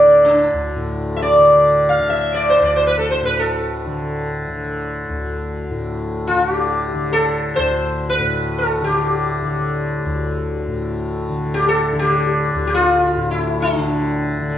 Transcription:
0, 0, Header, 1, 3, 480
1, 0, Start_track
1, 0, Tempo, 500000
1, 13991, End_track
2, 0, Start_track
2, 0, Title_t, "Sitar"
2, 0, Program_c, 0, 104
2, 0, Note_on_c, 0, 74, 93
2, 238, Note_on_c, 0, 62, 65
2, 262, Note_off_c, 0, 74, 0
2, 578, Note_off_c, 0, 62, 0
2, 1118, Note_on_c, 0, 76, 57
2, 1171, Note_off_c, 0, 76, 0
2, 1175, Note_on_c, 0, 74, 80
2, 1810, Note_off_c, 0, 74, 0
2, 1814, Note_on_c, 0, 77, 78
2, 2008, Note_off_c, 0, 77, 0
2, 2012, Note_on_c, 0, 76, 75
2, 2246, Note_off_c, 0, 76, 0
2, 2248, Note_on_c, 0, 74, 72
2, 2391, Note_off_c, 0, 74, 0
2, 2395, Note_on_c, 0, 72, 74
2, 2532, Note_off_c, 0, 72, 0
2, 2537, Note_on_c, 0, 74, 66
2, 2640, Note_off_c, 0, 74, 0
2, 2649, Note_on_c, 0, 72, 67
2, 2750, Note_off_c, 0, 72, 0
2, 2754, Note_on_c, 0, 71, 69
2, 2861, Note_off_c, 0, 71, 0
2, 2865, Note_on_c, 0, 69, 60
2, 2978, Note_off_c, 0, 69, 0
2, 2981, Note_on_c, 0, 72, 70
2, 3116, Note_off_c, 0, 72, 0
2, 3123, Note_on_c, 0, 71, 76
2, 3253, Note_off_c, 0, 71, 0
2, 3257, Note_on_c, 0, 69, 56
2, 5114, Note_off_c, 0, 69, 0
2, 6023, Note_on_c, 0, 65, 68
2, 6167, Note_off_c, 0, 65, 0
2, 6167, Note_on_c, 0, 66, 68
2, 6272, Note_off_c, 0, 66, 0
2, 6272, Note_on_c, 0, 67, 68
2, 6838, Note_off_c, 0, 67, 0
2, 6842, Note_on_c, 0, 69, 87
2, 7255, Note_on_c, 0, 72, 91
2, 7277, Note_off_c, 0, 69, 0
2, 7767, Note_off_c, 0, 72, 0
2, 7771, Note_on_c, 0, 71, 92
2, 8241, Note_on_c, 0, 69, 63
2, 8255, Note_off_c, 0, 71, 0
2, 8485, Note_off_c, 0, 69, 0
2, 8488, Note_on_c, 0, 67, 62
2, 10381, Note_off_c, 0, 67, 0
2, 11079, Note_on_c, 0, 67, 85
2, 11213, Note_off_c, 0, 67, 0
2, 11217, Note_on_c, 0, 69, 83
2, 11509, Note_off_c, 0, 69, 0
2, 11513, Note_on_c, 0, 67, 80
2, 12124, Note_off_c, 0, 67, 0
2, 12165, Note_on_c, 0, 67, 67
2, 12230, Note_off_c, 0, 67, 0
2, 12234, Note_on_c, 0, 65, 75
2, 12772, Note_off_c, 0, 65, 0
2, 12776, Note_on_c, 0, 64, 63
2, 13067, Note_off_c, 0, 64, 0
2, 13076, Note_on_c, 0, 62, 73
2, 13991, Note_off_c, 0, 62, 0
2, 13991, End_track
3, 0, Start_track
3, 0, Title_t, "Tanpura"
3, 0, Program_c, 1, 104
3, 0, Note_on_c, 1, 38, 53
3, 0, Note_on_c, 1, 45, 61
3, 0, Note_on_c, 1, 50, 62
3, 506, Note_off_c, 1, 38, 0
3, 510, Note_on_c, 1, 38, 63
3, 728, Note_off_c, 1, 45, 0
3, 731, Note_on_c, 1, 45, 58
3, 1315, Note_off_c, 1, 50, 0
3, 1315, Note_on_c, 1, 50, 49
3, 1915, Note_off_c, 1, 50, 0
3, 1915, Note_on_c, 1, 50, 50
3, 2501, Note_off_c, 1, 38, 0
3, 2504, Note_on_c, 1, 38, 58
3, 3088, Note_off_c, 1, 45, 0
3, 3092, Note_on_c, 1, 45, 47
3, 3700, Note_off_c, 1, 50, 0
3, 3700, Note_on_c, 1, 50, 54
3, 4294, Note_off_c, 1, 50, 0
3, 4294, Note_on_c, 1, 50, 55
3, 4884, Note_off_c, 1, 38, 0
3, 4888, Note_on_c, 1, 38, 55
3, 5474, Note_off_c, 1, 45, 0
3, 5477, Note_on_c, 1, 45, 53
3, 6075, Note_off_c, 1, 50, 0
3, 6075, Note_on_c, 1, 50, 49
3, 6663, Note_off_c, 1, 50, 0
3, 6663, Note_on_c, 1, 50, 57
3, 7272, Note_off_c, 1, 38, 0
3, 7276, Note_on_c, 1, 38, 51
3, 7860, Note_off_c, 1, 45, 0
3, 7864, Note_on_c, 1, 45, 59
3, 8455, Note_off_c, 1, 50, 0
3, 8455, Note_on_c, 1, 50, 57
3, 9046, Note_off_c, 1, 50, 0
3, 9046, Note_on_c, 1, 50, 53
3, 9645, Note_off_c, 1, 38, 0
3, 9648, Note_on_c, 1, 38, 58
3, 10246, Note_off_c, 1, 45, 0
3, 10249, Note_on_c, 1, 45, 51
3, 10837, Note_off_c, 1, 50, 0
3, 10837, Note_on_c, 1, 50, 49
3, 11449, Note_off_c, 1, 50, 0
3, 11449, Note_on_c, 1, 50, 63
3, 12039, Note_off_c, 1, 38, 0
3, 12043, Note_on_c, 1, 38, 51
3, 12633, Note_off_c, 1, 45, 0
3, 12636, Note_on_c, 1, 45, 61
3, 13219, Note_off_c, 1, 50, 0
3, 13219, Note_on_c, 1, 50, 53
3, 13812, Note_off_c, 1, 50, 0
3, 13812, Note_on_c, 1, 50, 60
3, 13991, Note_off_c, 1, 38, 0
3, 13991, Note_off_c, 1, 45, 0
3, 13991, Note_off_c, 1, 50, 0
3, 13991, End_track
0, 0, End_of_file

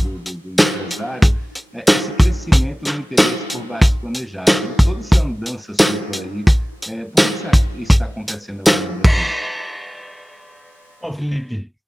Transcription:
0, 0, Header, 1, 2, 480
1, 0, Start_track
1, 0, Tempo, 647249
1, 908, Time_signature, 4, 2, 24, 8
1, 3307, Tempo, 669643
1, 4747, Tempo, 714286
1, 5707, Tempo, 753769
1, 6187, Tempo, 802139
1, 7937, End_track
2, 0, Start_track
2, 0, Title_t, "Drums"
2, 191, Note_on_c, 9, 42, 55
2, 265, Note_off_c, 9, 42, 0
2, 429, Note_on_c, 9, 42, 81
2, 429, Note_on_c, 9, 54, 97
2, 435, Note_on_c, 9, 38, 96
2, 504, Note_off_c, 9, 42, 0
2, 504, Note_off_c, 9, 54, 0
2, 510, Note_off_c, 9, 38, 0
2, 671, Note_on_c, 9, 42, 64
2, 746, Note_off_c, 9, 42, 0
2, 907, Note_on_c, 9, 42, 87
2, 908, Note_on_c, 9, 36, 113
2, 982, Note_off_c, 9, 36, 0
2, 982, Note_off_c, 9, 42, 0
2, 1150, Note_on_c, 9, 42, 57
2, 1224, Note_off_c, 9, 42, 0
2, 1387, Note_on_c, 9, 42, 85
2, 1387, Note_on_c, 9, 54, 97
2, 1393, Note_on_c, 9, 38, 104
2, 1461, Note_off_c, 9, 42, 0
2, 1461, Note_off_c, 9, 54, 0
2, 1467, Note_off_c, 9, 38, 0
2, 1628, Note_on_c, 9, 36, 89
2, 1631, Note_on_c, 9, 42, 65
2, 1702, Note_off_c, 9, 36, 0
2, 1705, Note_off_c, 9, 42, 0
2, 1869, Note_on_c, 9, 36, 76
2, 1872, Note_on_c, 9, 42, 85
2, 1944, Note_off_c, 9, 36, 0
2, 1947, Note_off_c, 9, 42, 0
2, 2114, Note_on_c, 9, 42, 60
2, 2120, Note_on_c, 9, 38, 31
2, 2188, Note_off_c, 9, 42, 0
2, 2194, Note_off_c, 9, 38, 0
2, 2354, Note_on_c, 9, 42, 82
2, 2354, Note_on_c, 9, 54, 99
2, 2360, Note_on_c, 9, 38, 108
2, 2428, Note_off_c, 9, 42, 0
2, 2428, Note_off_c, 9, 54, 0
2, 2434, Note_off_c, 9, 38, 0
2, 2594, Note_on_c, 9, 42, 67
2, 2668, Note_off_c, 9, 42, 0
2, 2829, Note_on_c, 9, 36, 104
2, 2831, Note_on_c, 9, 42, 83
2, 2904, Note_off_c, 9, 36, 0
2, 2906, Note_off_c, 9, 42, 0
2, 3073, Note_on_c, 9, 42, 50
2, 3147, Note_off_c, 9, 42, 0
2, 3312, Note_on_c, 9, 42, 82
2, 3312, Note_on_c, 9, 54, 95
2, 3318, Note_on_c, 9, 38, 113
2, 3384, Note_off_c, 9, 42, 0
2, 3384, Note_off_c, 9, 54, 0
2, 3390, Note_off_c, 9, 38, 0
2, 3544, Note_on_c, 9, 36, 83
2, 3545, Note_on_c, 9, 42, 60
2, 3616, Note_off_c, 9, 36, 0
2, 3617, Note_off_c, 9, 42, 0
2, 3780, Note_on_c, 9, 36, 81
2, 3783, Note_on_c, 9, 42, 71
2, 3851, Note_off_c, 9, 36, 0
2, 3855, Note_off_c, 9, 42, 0
2, 4022, Note_on_c, 9, 42, 53
2, 4094, Note_off_c, 9, 42, 0
2, 4260, Note_on_c, 9, 42, 77
2, 4260, Note_on_c, 9, 54, 118
2, 4265, Note_on_c, 9, 38, 106
2, 4331, Note_off_c, 9, 42, 0
2, 4331, Note_off_c, 9, 54, 0
2, 4337, Note_off_c, 9, 38, 0
2, 4505, Note_on_c, 9, 42, 64
2, 4576, Note_off_c, 9, 42, 0
2, 4748, Note_on_c, 9, 36, 107
2, 4751, Note_on_c, 9, 42, 72
2, 4815, Note_off_c, 9, 36, 0
2, 4818, Note_off_c, 9, 42, 0
2, 4984, Note_on_c, 9, 42, 54
2, 5051, Note_off_c, 9, 42, 0
2, 5219, Note_on_c, 9, 42, 81
2, 5219, Note_on_c, 9, 54, 109
2, 5224, Note_on_c, 9, 38, 97
2, 5286, Note_off_c, 9, 42, 0
2, 5286, Note_off_c, 9, 54, 0
2, 5291, Note_off_c, 9, 38, 0
2, 5462, Note_on_c, 9, 36, 82
2, 5465, Note_on_c, 9, 42, 61
2, 5530, Note_off_c, 9, 36, 0
2, 5532, Note_off_c, 9, 42, 0
2, 5709, Note_on_c, 9, 36, 78
2, 5710, Note_on_c, 9, 42, 86
2, 5772, Note_off_c, 9, 36, 0
2, 5774, Note_off_c, 9, 42, 0
2, 5949, Note_on_c, 9, 42, 63
2, 6012, Note_off_c, 9, 42, 0
2, 6191, Note_on_c, 9, 42, 82
2, 6191, Note_on_c, 9, 54, 111
2, 6196, Note_on_c, 9, 38, 99
2, 6251, Note_off_c, 9, 42, 0
2, 6251, Note_off_c, 9, 54, 0
2, 6256, Note_off_c, 9, 38, 0
2, 6423, Note_on_c, 9, 36, 118
2, 6423, Note_on_c, 9, 49, 90
2, 6482, Note_off_c, 9, 49, 0
2, 6483, Note_off_c, 9, 36, 0
2, 7937, End_track
0, 0, End_of_file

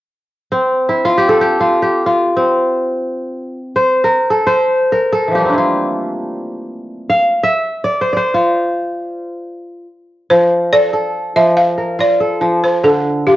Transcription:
0, 0, Header, 1, 3, 480
1, 0, Start_track
1, 0, Key_signature, -1, "major"
1, 0, Tempo, 500000
1, 12831, End_track
2, 0, Start_track
2, 0, Title_t, "Balafon"
2, 0, Program_c, 0, 12
2, 9891, Note_on_c, 0, 72, 82
2, 10298, Note_on_c, 0, 74, 87
2, 10310, Note_off_c, 0, 72, 0
2, 10907, Note_on_c, 0, 76, 82
2, 10925, Note_off_c, 0, 74, 0
2, 11106, Note_on_c, 0, 77, 79
2, 11116, Note_off_c, 0, 76, 0
2, 11525, Note_off_c, 0, 77, 0
2, 11525, Note_on_c, 0, 74, 83
2, 12089, Note_off_c, 0, 74, 0
2, 12130, Note_on_c, 0, 72, 76
2, 12327, Note_on_c, 0, 69, 78
2, 12335, Note_off_c, 0, 72, 0
2, 12736, Note_on_c, 0, 67, 70
2, 12744, Note_off_c, 0, 69, 0
2, 12831, Note_off_c, 0, 67, 0
2, 12831, End_track
3, 0, Start_track
3, 0, Title_t, "Kora"
3, 0, Program_c, 1, 46
3, 495, Note_on_c, 1, 60, 65
3, 852, Note_on_c, 1, 64, 65
3, 1006, Note_on_c, 1, 65, 86
3, 1064, Note_off_c, 1, 64, 0
3, 1129, Note_on_c, 1, 67, 82
3, 1236, Note_on_c, 1, 69, 79
3, 1350, Note_off_c, 1, 67, 0
3, 1354, Note_on_c, 1, 67, 76
3, 1537, Note_off_c, 1, 65, 0
3, 1541, Note_on_c, 1, 65, 73
3, 1747, Note_off_c, 1, 67, 0
3, 1750, Note_on_c, 1, 67, 69
3, 1976, Note_off_c, 1, 65, 0
3, 1980, Note_on_c, 1, 65, 66
3, 2223, Note_off_c, 1, 60, 0
3, 2272, Note_on_c, 1, 60, 58
3, 2501, Note_off_c, 1, 69, 0
3, 3106, Note_off_c, 1, 67, 0
3, 3433, Note_off_c, 1, 65, 0
3, 3610, Note_on_c, 1, 72, 84
3, 3880, Note_on_c, 1, 70, 73
3, 4000, Note_off_c, 1, 60, 0
3, 4131, Note_on_c, 1, 69, 71
3, 4189, Note_off_c, 1, 70, 0
3, 4285, Note_off_c, 1, 72, 0
3, 4288, Note_on_c, 1, 72, 85
3, 4725, Note_on_c, 1, 70, 65
3, 4783, Note_off_c, 1, 69, 0
3, 4921, Note_on_c, 1, 69, 70
3, 4978, Note_off_c, 1, 70, 0
3, 5068, Note_on_c, 1, 52, 27
3, 5103, Note_on_c, 1, 53, 29
3, 5133, Note_on_c, 1, 55, 29
3, 5136, Note_on_c, 1, 67, 59
3, 5173, Note_on_c, 1, 57, 32
3, 5205, Note_on_c, 1, 58, 37
3, 5235, Note_on_c, 1, 60, 40
3, 5263, Note_off_c, 1, 69, 0
3, 5275, Note_on_c, 1, 62, 42
3, 5309, Note_on_c, 1, 64, 44
3, 5354, Note_on_c, 1, 65, 65
3, 5429, Note_off_c, 1, 72, 0
3, 6492, Note_off_c, 1, 67, 0
3, 6807, Note_off_c, 1, 65, 0
3, 6811, Note_on_c, 1, 77, 82
3, 6869, Note_off_c, 1, 64, 0
3, 6888, Note_off_c, 1, 62, 0
3, 6963, Note_off_c, 1, 60, 0
3, 7057, Note_off_c, 1, 58, 0
3, 7090, Note_off_c, 1, 57, 0
3, 7137, Note_on_c, 1, 76, 84
3, 7194, Note_off_c, 1, 77, 0
3, 7314, Note_off_c, 1, 52, 0
3, 7349, Note_off_c, 1, 53, 0
3, 7380, Note_off_c, 1, 55, 0
3, 7528, Note_on_c, 1, 74, 74
3, 7693, Note_on_c, 1, 72, 74
3, 7800, Note_off_c, 1, 74, 0
3, 7803, Note_on_c, 1, 74, 58
3, 7837, Note_off_c, 1, 72, 0
3, 7841, Note_on_c, 1, 72, 72
3, 8008, Note_on_c, 1, 65, 60
3, 8066, Note_off_c, 1, 76, 0
3, 8867, Note_off_c, 1, 74, 0
3, 8981, Note_off_c, 1, 72, 0
3, 9461, Note_off_c, 1, 65, 0
3, 9893, Note_on_c, 1, 53, 64
3, 10298, Note_on_c, 1, 69, 60
3, 10491, Note_off_c, 1, 69, 0
3, 10495, Note_on_c, 1, 69, 69
3, 10894, Note_off_c, 1, 53, 0
3, 10905, Note_on_c, 1, 53, 70
3, 11306, Note_on_c, 1, 70, 57
3, 11363, Note_off_c, 1, 69, 0
3, 11509, Note_on_c, 1, 65, 66
3, 11714, Note_on_c, 1, 69, 59
3, 11902, Note_off_c, 1, 53, 0
3, 11913, Note_on_c, 1, 53, 68
3, 12321, Note_on_c, 1, 50, 70
3, 12373, Note_off_c, 1, 53, 0
3, 12528, Note_off_c, 1, 70, 0
3, 12734, Note_off_c, 1, 65, 0
3, 12738, Note_on_c, 1, 65, 66
3, 12831, Note_off_c, 1, 50, 0
3, 12831, Note_off_c, 1, 65, 0
3, 12831, Note_off_c, 1, 69, 0
3, 12831, End_track
0, 0, End_of_file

